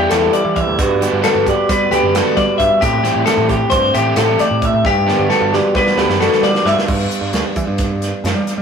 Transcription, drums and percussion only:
0.11 snare, closed hi-hat
0.33 closed hi-hat
0.56 kick, closed hi-hat
0.79 kick, closed hi-hat
1.02 closed hi-hat
1.24 snare, closed hi-hat
1.47 kick, closed hi-hat
1.69 kick, closed hi-hat
1.92 closed hi-hat
2.15 snare, closed hi-hat
2.37 kick, snare, closed hi-hat
2.60 kick, closed hi-hat
2.82 kick, closed hi-hat
3.05 snare, closed hi-hat
3.27 snare, closed hi-hat
3.49 kick, closed hi-hat
3.71 kick, closed hi-hat
3.95 closed hi-hat
4.16 snare, closed hi-hat
4.39 snare, closed hi-hat
4.62 kick, closed hi-hat
4.85 kick, snare
5.09 snare
5.31 snare
5.54 snare
5.75 kick, snare
5.87 snare
5.98 snare
6.10 snare
6.21 snare
6.33 snare
6.43 snare
6.55 snare
6.66 snare
6.79 snare
6.88 kick, crash
7.11 closed hi-hat
7.33 snare, closed hi-hat
7.56 kick, closed hi-hat
7.78 kick, snare, closed hi-hat
8.02 snare, closed hi-hat
8.25 snare, closed hi-hat
8.47 snare, closed hi-hat

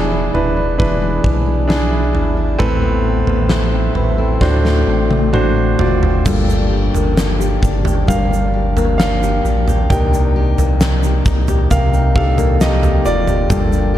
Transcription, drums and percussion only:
0.35 floor tom
0.80 kick
1.24 kick
1.70 snare
2.15 floor tom
2.60 kick, floor tom
3.27 floor tom
3.49 snare
3.95 floor tom
4.41 kick, snare
4.65 snare
5.11 high tom
5.34 mid tom
5.79 floor tom
6.03 floor tom
6.26 kick, floor tom, crash, shaker
6.50 shaker
6.95 floor tom, shaker
7.17 snare, shaker
7.41 shaker
7.63 kick, shaker
7.85 floor tom, shaker
8.08 kick, floor tom, shaker
8.33 shaker
8.77 floor tom, shaker
9.00 snare, shaker
9.23 shaker
9.45 shaker
9.68 floor tom, shaker
9.90 kick, floor tom, shaker
10.14 shaker
10.58 floor tom, shaker
10.81 snare, shaker
11.03 shaker
11.26 kick, shaker
11.48 floor tom, shaker
11.70 kick, floor tom, shaker
11.94 shaker
12.16 kick
12.38 floor tom, shaker
12.61 snare, shaker
12.83 floor tom, shaker
13.05 shaker
13.27 floor tom, shaker
13.50 kick, floor tom, shaker
13.73 shaker

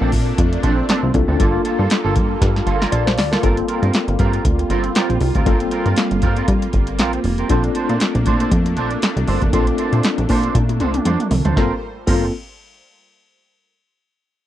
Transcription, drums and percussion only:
0.12 kick, open hi-hat
0.38 kick, closed hi-hat
0.53 closed hi-hat
0.63 kick, closed hi-hat
0.89 snare, clap, closed hi-hat
1.14 kick, closed hi-hat
1.40 kick, closed hi-hat
1.65 closed hi-hat
1.90 snare, clap, closed hi-hat
2.16 kick, closed hi-hat
2.41 kick, snare, closed hi-hat
2.56 snare
2.67 closed hi-hat
2.82 snare
2.92 closed hi-hat
3.07 snare
3.18 snare, open hi-hat
3.33 snare
3.43 kick, closed hi-hat
3.57 closed hi-hat
3.68 closed hi-hat
3.83 closed hi-hat
3.93 snare, clap, closed hi-hat
4.08 closed hi-hat
4.19 kick, closed hi-hat
4.33 closed hi-hat
4.45 kick, closed hi-hat
4.59 closed hi-hat
4.70 closed hi-hat
4.84 closed hi-hat
4.95 snare, clap, closed hi-hat
5.10 closed hi-hat
5.21 open hi-hat
5.35 kick, closed hi-hat
5.46 kick, closed hi-hat
5.60 closed hi-hat
5.71 closed hi-hat
5.86 closed hi-hat
5.96 snare, clap, closed hi-hat
6.11 closed hi-hat
6.22 kick, closed hi-hat
6.36 closed hi-hat
6.48 kick, closed hi-hat
6.62 closed hi-hat
6.73 kick, closed hi-hat
6.87 closed hi-hat
6.99 snare, clap, closed hi-hat
7.13 closed hi-hat
7.24 open hi-hat
7.38 closed hi-hat
7.49 kick, closed hi-hat
7.64 closed hi-hat
7.75 closed hi-hat
7.89 closed hi-hat
8.00 snare, clap, closed hi-hat
8.15 closed hi-hat
8.26 kick, closed hi-hat
8.40 closed hi-hat
8.51 kick, closed hi-hat
8.66 closed hi-hat
8.77 closed hi-hat
8.91 closed hi-hat
9.02 snare, clap, closed hi-hat
9.17 closed hi-hat
9.28 open hi-hat
9.42 kick, closed hi-hat
9.53 kick, closed hi-hat
9.67 closed hi-hat
9.78 closed hi-hat
9.93 closed hi-hat
10.03 snare, clap, closed hi-hat
10.18 closed hi-hat
10.29 kick, open hi-hat
10.43 closed hi-hat
10.55 kick, closed hi-hat, high tom
10.69 closed hi-hat, high tom
10.80 closed hi-hat, mid tom
10.94 closed hi-hat, mid tom
11.05 closed hi-hat, mid tom
11.20 closed hi-hat, mid tom
11.31 floor tom, open hi-hat
11.45 closed hi-hat, floor tom
11.56 kick, snare
12.07 kick, crash

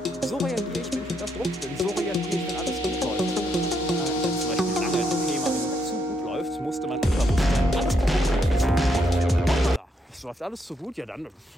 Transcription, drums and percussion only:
0.05 closed hi-hat
0.14 shaker
0.23 closed hi-hat, shaker
0.40 closed hi-hat
0.49 shaker
0.57 closed hi-hat, shaker
0.75 closed hi-hat
0.84 shaker
0.92 closed hi-hat, shaker
1.10 closed hi-hat
1.19 shaker
1.27 closed hi-hat, shaker
1.45 closed hi-hat
1.53 shaker
1.62 closed hi-hat, shaker
1.80 closed hi-hat
1.88 shaker
1.97 closed hi-hat, shaker
2.14 closed hi-hat
2.23 shaker
2.32 closed hi-hat, shaker
2.49 closed hi-hat
2.58 shaker
2.67 closed hi-hat, shaker
2.84 closed hi-hat
2.93 shaker
3.02 closed hi-hat, shaker
3.19 closed hi-hat
3.28 shaker
3.37 closed hi-hat, shaker
3.54 closed hi-hat
3.63 shaker
3.72 closed hi-hat, shaker
3.89 closed hi-hat
3.98 shaker
4.06 closed hi-hat, shaker
4.24 closed hi-hat
4.33 shaker
4.41 closed hi-hat, shaker
4.59 closed hi-hat
4.67 shaker
4.76 closed hi-hat, shaker
4.94 closed hi-hat
5.02 shaker
5.11 closed hi-hat, shaker
5.28 closed hi-hat
5.37 shaker
5.46 closed hi-hat, shaker
7.03 kick, closed hi-hat, crash
7.12 snare
7.20 snare, closed hi-hat, shaker
7.29 kick
7.37 snare, closed hi-hat
7.55 kick, closed hi-hat, shaker
7.72 closed hi-hat
7.81 closed hi-hat, shaker
7.90 kick, closed hi-hat, shaker
7.98 snare
8.07 snare, closed hi-hat
8.16 snare
8.25 snare, closed hi-hat, open hi-hat, shaker
8.34 snare
8.42 kick, closed hi-hat
8.51 snare
8.60 closed hi-hat, shaker
8.69 kick, closed hi-hat
8.77 snare, closed hi-hat
8.85 snare
8.95 kick, snare, closed hi-hat, shaker
9.03 snare
9.12 closed hi-hat
9.21 shaker
9.29 kick, closed hi-hat, shaker
9.38 kick
9.47 snare, closed hi-hat
9.56 shaker
9.64 snare, closed hi-hat, open hi-hat, shaker
9.73 closed hi-hat

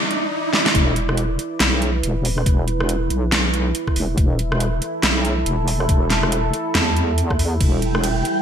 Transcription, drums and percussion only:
0.11 closed hi-hat
0.53 snare
0.66 snare
0.75 kick, closed hi-hat
0.96 closed hi-hat
1.09 cross-stick
1.17 closed hi-hat
1.39 closed hi-hat
1.60 snare, closed hi-hat
1.82 closed hi-hat
2.03 closed hi-hat
2.25 open hi-hat
2.38 cross-stick
2.46 kick, closed hi-hat
2.68 closed hi-hat
2.80 cross-stick
2.89 closed hi-hat
3.10 closed hi-hat
3.32 snare, closed hi-hat
3.54 closed hi-hat
3.75 closed hi-hat
3.88 kick, cross-stick
3.96 open hi-hat
4.18 kick, closed hi-hat
4.39 closed hi-hat
4.52 cross-stick
4.60 closed hi-hat
4.82 closed hi-hat
5.03 snare, closed hi-hat
5.25 closed hi-hat
5.46 closed hi-hat
5.68 open hi-hat
5.80 cross-stick
5.89 kick, closed hi-hat
6.10 snare, closed hi-hat
6.23 cross-stick
6.32 closed hi-hat
6.54 closed hi-hat
6.75 snare, closed hi-hat
6.97 closed hi-hat
7.18 closed hi-hat
7.30 kick, cross-stick
7.39 open hi-hat
7.61 kick, closed hi-hat, ride
7.82 closed hi-hat
7.95 cross-stick
8.04 closed hi-hat, ride
8.25 closed hi-hat

